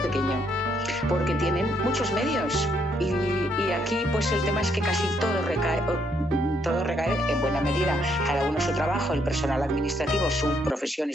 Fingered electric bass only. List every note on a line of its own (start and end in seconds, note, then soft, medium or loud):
0.08 0.97 G1 medium
1.03 1.56 D2 loud
1.60 2.48 G1 loud
2.53 3.06 D2 medium
3.10 3.99 G1 loud
4.05 4.58 D2 loud
4.62 5.50 F2 medium
5.56 6.08 A#1 medium
6.12 7.00 D#2 medium
7.06 7.59 A#1 loud
7.63 8.51 D2 medium
8.57 9.09 G1 loud
9.13 10.01 C2 medium
10.07 10.60 C2 loud
10.64 10.70 D2 medium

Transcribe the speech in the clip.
pequeño, porque tienen muchos medios. Y, aquí, pues el tema es que casi todo recae, todo recae en buena medida, cada uno su trabajo, el personal administrativo, su profesión y